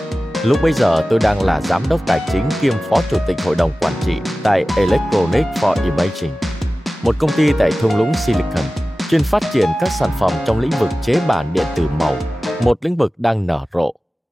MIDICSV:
0, 0, Header, 1, 3, 480
1, 0, Start_track
1, 0, Key_signature, -5, "major"
1, 0, Tempo, 431655
1, 1576, Time_signature, 4, 2, 24, 8
1, 14137, End_track
2, 0, Start_track
2, 0, Title_t, "Grand piano"
2, 0, Program_c, 0, 0
2, 0, Note_on_c, 0, 51, 53
2, 0, Note_on_c, 0, 54, 45
2, 0, Note_on_c, 0, 58, 62
2, 0, Note_on_c, 0, 75, 102
2, 388, Note_on_c, 0, 72, 90
2, 421, Note_off_c, 0, 75, 0
2, 562, Note_off_c, 0, 51, 0
2, 568, Note_off_c, 0, 54, 0
2, 571, Note_off_c, 0, 58, 0
2, 601, Note_on_c, 0, 51, 56
2, 606, Note_on_c, 0, 55, 52
2, 609, Note_on_c, 0, 73, 94
2, 614, Note_on_c, 0, 61, 60
2, 615, Note_off_c, 0, 72, 0
2, 1100, Note_on_c, 0, 75, 83
2, 1107, Note_off_c, 0, 73, 0
2, 1316, Note_off_c, 0, 51, 0
2, 1319, Note_off_c, 0, 55, 0
2, 1323, Note_off_c, 0, 61, 0
2, 1574, Note_on_c, 0, 44, 51
2, 1575, Note_on_c, 0, 51, 47
2, 1587, Note_on_c, 0, 60, 58
2, 1800, Note_off_c, 0, 75, 0
2, 2321, Note_on_c, 0, 78, 100
2, 2492, Note_off_c, 0, 44, 0
2, 2493, Note_off_c, 0, 51, 0
2, 2499, Note_off_c, 0, 60, 0
2, 2533, Note_on_c, 0, 42, 53
2, 2539, Note_on_c, 0, 76, 85
2, 2543, Note_off_c, 0, 78, 0
2, 2545, Note_on_c, 0, 52, 45
2, 2549, Note_on_c, 0, 58, 57
2, 3008, Note_on_c, 0, 73, 74
2, 3034, Note_off_c, 0, 76, 0
2, 3245, Note_off_c, 0, 42, 0
2, 3251, Note_off_c, 0, 52, 0
2, 3253, Note_off_c, 0, 58, 0
2, 3488, Note_on_c, 0, 75, 77
2, 3509, Note_off_c, 0, 73, 0
2, 4196, Note_off_c, 0, 75, 0
2, 4246, Note_on_c, 0, 47, 57
2, 4252, Note_on_c, 0, 51, 48
2, 4265, Note_on_c, 0, 54, 59
2, 5229, Note_on_c, 0, 83, 99
2, 5379, Note_off_c, 0, 47, 0
2, 5382, Note_off_c, 0, 51, 0
2, 5389, Note_off_c, 0, 54, 0
2, 5436, Note_on_c, 0, 49, 51
2, 5440, Note_on_c, 0, 53, 52
2, 5441, Note_off_c, 0, 83, 0
2, 5444, Note_on_c, 0, 56, 62
2, 5453, Note_on_c, 0, 80, 102
2, 5933, Note_off_c, 0, 80, 0
2, 5944, Note_on_c, 0, 77, 81
2, 6373, Note_off_c, 0, 77, 0
2, 6379, Note_off_c, 0, 49, 0
2, 6379, Note_off_c, 0, 53, 0
2, 6389, Note_off_c, 0, 56, 0
2, 6396, Note_on_c, 0, 49, 49
2, 6396, Note_on_c, 0, 53, 45
2, 6406, Note_on_c, 0, 56, 52
2, 6424, Note_on_c, 0, 73, 74
2, 6630, Note_off_c, 0, 49, 0
2, 6630, Note_off_c, 0, 53, 0
2, 6636, Note_off_c, 0, 56, 0
2, 7106, Note_off_c, 0, 73, 0
2, 8082, Note_on_c, 0, 51, 61
2, 8091, Note_on_c, 0, 73, 82
2, 8093, Note_on_c, 0, 55, 52
2, 8102, Note_on_c, 0, 61, 61
2, 8240, Note_off_c, 0, 73, 0
2, 8241, Note_on_c, 0, 69, 57
2, 8306, Note_on_c, 0, 70, 85
2, 8308, Note_off_c, 0, 69, 0
2, 8784, Note_on_c, 0, 77, 97
2, 8799, Note_off_c, 0, 70, 0
2, 9215, Note_off_c, 0, 51, 0
2, 9220, Note_off_c, 0, 55, 0
2, 9225, Note_off_c, 0, 61, 0
2, 9253, Note_on_c, 0, 44, 53
2, 9262, Note_on_c, 0, 51, 46
2, 9270, Note_on_c, 0, 60, 61
2, 9271, Note_on_c, 0, 75, 85
2, 9278, Note_off_c, 0, 77, 0
2, 9591, Note_off_c, 0, 44, 0
2, 9595, Note_off_c, 0, 51, 0
2, 9600, Note_off_c, 0, 60, 0
2, 9966, Note_off_c, 0, 75, 0
2, 10491, Note_on_c, 0, 75, 83
2, 10707, Note_on_c, 0, 80, 102
2, 10709, Note_off_c, 0, 75, 0
2, 11149, Note_off_c, 0, 80, 0
2, 11190, Note_on_c, 0, 37, 52
2, 11193, Note_on_c, 0, 49, 51
2, 11444, Note_on_c, 0, 61, 71
2, 11448, Note_on_c, 0, 68, 68
2, 11455, Note_on_c, 0, 72, 64
2, 11466, Note_on_c, 0, 77, 81
2, 11596, Note_off_c, 0, 61, 0
2, 11599, Note_off_c, 0, 68, 0
2, 11602, Note_off_c, 0, 72, 0
2, 11607, Note_off_c, 0, 77, 0
2, 11921, Note_on_c, 0, 61, 79
2, 11924, Note_on_c, 0, 68, 75
2, 11932, Note_on_c, 0, 72, 70
2, 11934, Note_on_c, 0, 77, 87
2, 12074, Note_off_c, 0, 61, 0
2, 12076, Note_off_c, 0, 68, 0
2, 12080, Note_off_c, 0, 72, 0
2, 12081, Note_off_c, 0, 77, 0
2, 12397, Note_on_c, 0, 61, 70
2, 12401, Note_on_c, 0, 68, 66
2, 12407, Note_on_c, 0, 77, 81
2, 12408, Note_on_c, 0, 72, 65
2, 12552, Note_off_c, 0, 61, 0
2, 12553, Note_off_c, 0, 68, 0
2, 12557, Note_off_c, 0, 72, 0
2, 12557, Note_off_c, 0, 77, 0
2, 12872, Note_on_c, 0, 61, 75
2, 12874, Note_on_c, 0, 68, 67
2, 12880, Note_on_c, 0, 72, 70
2, 12891, Note_on_c, 0, 77, 82
2, 13028, Note_off_c, 0, 61, 0
2, 13029, Note_off_c, 0, 68, 0
2, 13032, Note_off_c, 0, 72, 0
2, 13038, Note_off_c, 0, 77, 0
2, 13054, Note_off_c, 0, 37, 0
2, 13055, Note_off_c, 0, 49, 0
2, 13089, Note_on_c, 0, 41, 65
2, 13092, Note_on_c, 0, 29, 63
2, 13350, Note_on_c, 0, 63, 72
2, 13355, Note_on_c, 0, 69, 68
2, 13362, Note_on_c, 0, 72, 65
2, 13369, Note_on_c, 0, 77, 79
2, 13506, Note_off_c, 0, 63, 0
2, 13509, Note_off_c, 0, 69, 0
2, 13513, Note_off_c, 0, 72, 0
2, 13516, Note_off_c, 0, 77, 0
2, 13840, Note_on_c, 0, 63, 78
2, 13848, Note_on_c, 0, 69, 72
2, 13852, Note_on_c, 0, 72, 69
2, 13862, Note_on_c, 0, 75, 83
2, 13991, Note_off_c, 0, 63, 0
2, 13995, Note_off_c, 0, 69, 0
2, 13997, Note_off_c, 0, 72, 0
2, 14002, Note_off_c, 0, 75, 0
2, 14137, Note_off_c, 0, 29, 0
2, 14137, Note_off_c, 0, 41, 0
2, 14137, End_track
3, 0, Start_track
3, 0, Title_t, "Drums"
3, 129, Note_on_c, 9, 36, 85
3, 130, Note_on_c, 9, 42, 79
3, 240, Note_off_c, 9, 36, 0
3, 241, Note_off_c, 9, 42, 0
3, 386, Note_on_c, 9, 38, 96
3, 388, Note_on_c, 9, 42, 74
3, 497, Note_off_c, 9, 38, 0
3, 499, Note_off_c, 9, 42, 0
3, 599, Note_on_c, 9, 42, 104
3, 609, Note_on_c, 9, 36, 102
3, 710, Note_off_c, 9, 42, 0
3, 720, Note_off_c, 9, 36, 0
3, 854, Note_on_c, 9, 38, 112
3, 858, Note_on_c, 9, 42, 63
3, 965, Note_off_c, 9, 38, 0
3, 969, Note_off_c, 9, 42, 0
3, 1072, Note_on_c, 9, 42, 73
3, 1183, Note_off_c, 9, 42, 0
3, 1342, Note_on_c, 9, 38, 112
3, 1347, Note_on_c, 9, 42, 60
3, 1348, Note_on_c, 9, 36, 88
3, 1453, Note_off_c, 9, 38, 0
3, 1458, Note_off_c, 9, 42, 0
3, 1459, Note_off_c, 9, 36, 0
3, 1559, Note_on_c, 9, 42, 89
3, 1563, Note_on_c, 9, 36, 108
3, 1670, Note_off_c, 9, 42, 0
3, 1675, Note_off_c, 9, 36, 0
3, 1827, Note_on_c, 9, 38, 91
3, 1832, Note_on_c, 9, 42, 72
3, 1938, Note_off_c, 9, 38, 0
3, 1943, Note_off_c, 9, 42, 0
3, 2051, Note_on_c, 9, 36, 88
3, 2051, Note_on_c, 9, 42, 78
3, 2162, Note_off_c, 9, 36, 0
3, 2162, Note_off_c, 9, 42, 0
3, 2305, Note_on_c, 9, 38, 105
3, 2307, Note_on_c, 9, 42, 73
3, 2416, Note_off_c, 9, 38, 0
3, 2418, Note_off_c, 9, 42, 0
3, 2526, Note_on_c, 9, 42, 103
3, 2536, Note_on_c, 9, 36, 104
3, 2637, Note_off_c, 9, 42, 0
3, 2647, Note_off_c, 9, 36, 0
3, 2786, Note_on_c, 9, 38, 106
3, 2789, Note_on_c, 9, 42, 66
3, 2897, Note_off_c, 9, 38, 0
3, 2900, Note_off_c, 9, 42, 0
3, 3015, Note_on_c, 9, 42, 76
3, 3126, Note_off_c, 9, 42, 0
3, 3281, Note_on_c, 9, 36, 82
3, 3284, Note_on_c, 9, 38, 104
3, 3289, Note_on_c, 9, 42, 59
3, 3393, Note_off_c, 9, 36, 0
3, 3395, Note_off_c, 9, 38, 0
3, 3400, Note_off_c, 9, 42, 0
3, 3497, Note_on_c, 9, 36, 107
3, 3499, Note_on_c, 9, 42, 88
3, 3609, Note_off_c, 9, 36, 0
3, 3610, Note_off_c, 9, 42, 0
3, 3762, Note_on_c, 9, 38, 97
3, 3767, Note_on_c, 9, 42, 68
3, 3873, Note_off_c, 9, 38, 0
3, 3879, Note_off_c, 9, 42, 0
3, 3984, Note_on_c, 9, 36, 95
3, 3988, Note_on_c, 9, 42, 80
3, 4095, Note_off_c, 9, 36, 0
3, 4099, Note_off_c, 9, 42, 0
3, 4250, Note_on_c, 9, 38, 109
3, 4252, Note_on_c, 9, 42, 72
3, 4361, Note_off_c, 9, 38, 0
3, 4363, Note_off_c, 9, 42, 0
3, 4463, Note_on_c, 9, 42, 99
3, 4470, Note_on_c, 9, 36, 104
3, 4574, Note_off_c, 9, 42, 0
3, 4581, Note_off_c, 9, 36, 0
3, 4730, Note_on_c, 9, 38, 97
3, 4733, Note_on_c, 9, 42, 63
3, 4841, Note_off_c, 9, 38, 0
3, 4845, Note_off_c, 9, 42, 0
3, 4949, Note_on_c, 9, 42, 73
3, 5060, Note_off_c, 9, 42, 0
3, 5212, Note_on_c, 9, 36, 86
3, 5215, Note_on_c, 9, 38, 110
3, 5220, Note_on_c, 9, 42, 59
3, 5324, Note_off_c, 9, 36, 0
3, 5326, Note_off_c, 9, 38, 0
3, 5331, Note_off_c, 9, 42, 0
3, 5430, Note_on_c, 9, 36, 108
3, 5435, Note_on_c, 9, 42, 88
3, 5541, Note_off_c, 9, 36, 0
3, 5546, Note_off_c, 9, 42, 0
3, 5695, Note_on_c, 9, 38, 104
3, 5700, Note_on_c, 9, 42, 64
3, 5806, Note_off_c, 9, 38, 0
3, 5811, Note_off_c, 9, 42, 0
3, 5917, Note_on_c, 9, 36, 89
3, 5924, Note_on_c, 9, 42, 85
3, 6028, Note_off_c, 9, 36, 0
3, 6035, Note_off_c, 9, 42, 0
3, 6182, Note_on_c, 9, 38, 105
3, 6183, Note_on_c, 9, 42, 72
3, 6293, Note_off_c, 9, 38, 0
3, 6295, Note_off_c, 9, 42, 0
3, 6404, Note_on_c, 9, 36, 117
3, 6406, Note_on_c, 9, 42, 98
3, 6515, Note_off_c, 9, 36, 0
3, 6518, Note_off_c, 9, 42, 0
3, 6654, Note_on_c, 9, 38, 103
3, 6658, Note_on_c, 9, 42, 64
3, 6765, Note_off_c, 9, 38, 0
3, 6769, Note_off_c, 9, 42, 0
3, 6877, Note_on_c, 9, 42, 75
3, 6989, Note_off_c, 9, 42, 0
3, 7141, Note_on_c, 9, 36, 83
3, 7142, Note_on_c, 9, 38, 117
3, 7147, Note_on_c, 9, 42, 64
3, 7252, Note_off_c, 9, 36, 0
3, 7254, Note_off_c, 9, 38, 0
3, 7258, Note_off_c, 9, 42, 0
3, 7357, Note_on_c, 9, 36, 116
3, 7359, Note_on_c, 9, 42, 90
3, 7468, Note_off_c, 9, 36, 0
3, 7470, Note_off_c, 9, 42, 0
3, 7628, Note_on_c, 9, 38, 101
3, 7634, Note_on_c, 9, 42, 73
3, 7740, Note_off_c, 9, 38, 0
3, 7745, Note_off_c, 9, 42, 0
3, 7840, Note_on_c, 9, 36, 85
3, 7849, Note_on_c, 9, 42, 85
3, 7952, Note_off_c, 9, 36, 0
3, 7960, Note_off_c, 9, 42, 0
3, 8101, Note_on_c, 9, 38, 108
3, 8103, Note_on_c, 9, 42, 81
3, 8212, Note_off_c, 9, 38, 0
3, 8214, Note_off_c, 9, 42, 0
3, 8316, Note_on_c, 9, 42, 101
3, 8319, Note_on_c, 9, 36, 116
3, 8427, Note_off_c, 9, 42, 0
3, 8430, Note_off_c, 9, 36, 0
3, 8574, Note_on_c, 9, 38, 107
3, 8578, Note_on_c, 9, 42, 68
3, 8686, Note_off_c, 9, 38, 0
3, 8689, Note_off_c, 9, 42, 0
3, 8791, Note_on_c, 9, 42, 75
3, 8902, Note_off_c, 9, 42, 0
3, 9049, Note_on_c, 9, 38, 107
3, 9052, Note_on_c, 9, 36, 95
3, 9054, Note_on_c, 9, 42, 61
3, 9160, Note_off_c, 9, 38, 0
3, 9163, Note_off_c, 9, 36, 0
3, 9165, Note_off_c, 9, 42, 0
3, 9266, Note_on_c, 9, 36, 106
3, 9271, Note_on_c, 9, 42, 91
3, 9377, Note_off_c, 9, 36, 0
3, 9382, Note_off_c, 9, 42, 0
3, 9525, Note_on_c, 9, 38, 99
3, 9530, Note_on_c, 9, 42, 71
3, 9636, Note_off_c, 9, 38, 0
3, 9641, Note_off_c, 9, 42, 0
3, 9746, Note_on_c, 9, 36, 90
3, 9752, Note_on_c, 9, 42, 92
3, 9857, Note_off_c, 9, 36, 0
3, 9863, Note_off_c, 9, 42, 0
3, 10003, Note_on_c, 9, 38, 106
3, 10005, Note_on_c, 9, 42, 80
3, 10114, Note_off_c, 9, 38, 0
3, 10116, Note_off_c, 9, 42, 0
3, 10222, Note_on_c, 9, 42, 103
3, 10224, Note_on_c, 9, 36, 103
3, 10333, Note_off_c, 9, 42, 0
3, 10335, Note_off_c, 9, 36, 0
3, 10471, Note_on_c, 9, 38, 110
3, 10474, Note_on_c, 9, 42, 68
3, 10582, Note_off_c, 9, 38, 0
3, 10585, Note_off_c, 9, 42, 0
3, 10691, Note_on_c, 9, 42, 81
3, 10802, Note_off_c, 9, 42, 0
3, 10959, Note_on_c, 9, 38, 114
3, 10960, Note_on_c, 9, 36, 89
3, 10964, Note_on_c, 9, 42, 64
3, 11070, Note_off_c, 9, 38, 0
3, 11071, Note_off_c, 9, 36, 0
3, 11075, Note_off_c, 9, 42, 0
3, 11170, Note_on_c, 9, 42, 73
3, 11174, Note_on_c, 9, 36, 93
3, 11281, Note_off_c, 9, 42, 0
3, 11285, Note_off_c, 9, 36, 0
3, 11433, Note_on_c, 9, 38, 87
3, 11438, Note_on_c, 9, 42, 60
3, 11544, Note_off_c, 9, 38, 0
3, 11549, Note_off_c, 9, 42, 0
3, 11655, Note_on_c, 9, 36, 74
3, 11659, Note_on_c, 9, 42, 68
3, 11766, Note_off_c, 9, 36, 0
3, 11770, Note_off_c, 9, 42, 0
3, 11914, Note_on_c, 9, 38, 88
3, 11916, Note_on_c, 9, 42, 66
3, 12025, Note_off_c, 9, 38, 0
3, 12027, Note_off_c, 9, 42, 0
3, 12127, Note_on_c, 9, 42, 85
3, 12134, Note_on_c, 9, 36, 96
3, 12238, Note_off_c, 9, 42, 0
3, 12246, Note_off_c, 9, 36, 0
3, 12381, Note_on_c, 9, 38, 93
3, 12384, Note_on_c, 9, 42, 56
3, 12492, Note_off_c, 9, 38, 0
3, 12496, Note_off_c, 9, 42, 0
3, 12598, Note_on_c, 9, 42, 65
3, 12709, Note_off_c, 9, 42, 0
3, 12867, Note_on_c, 9, 38, 98
3, 12870, Note_on_c, 9, 36, 82
3, 12872, Note_on_c, 9, 42, 53
3, 12978, Note_off_c, 9, 38, 0
3, 12981, Note_off_c, 9, 36, 0
3, 12983, Note_off_c, 9, 42, 0
3, 13079, Note_on_c, 9, 42, 76
3, 13085, Note_on_c, 9, 36, 100
3, 13190, Note_off_c, 9, 42, 0
3, 13196, Note_off_c, 9, 36, 0
3, 13345, Note_on_c, 9, 38, 83
3, 13350, Note_on_c, 9, 42, 59
3, 13457, Note_off_c, 9, 38, 0
3, 13462, Note_off_c, 9, 42, 0
3, 13570, Note_on_c, 9, 36, 81
3, 13572, Note_on_c, 9, 42, 75
3, 13681, Note_off_c, 9, 36, 0
3, 13683, Note_off_c, 9, 42, 0
3, 13824, Note_on_c, 9, 38, 101
3, 13826, Note_on_c, 9, 42, 63
3, 13936, Note_off_c, 9, 38, 0
3, 13938, Note_off_c, 9, 42, 0
3, 14036, Note_on_c, 9, 42, 90
3, 14049, Note_on_c, 9, 36, 100
3, 14137, Note_off_c, 9, 36, 0
3, 14137, Note_off_c, 9, 42, 0
3, 14137, End_track
0, 0, End_of_file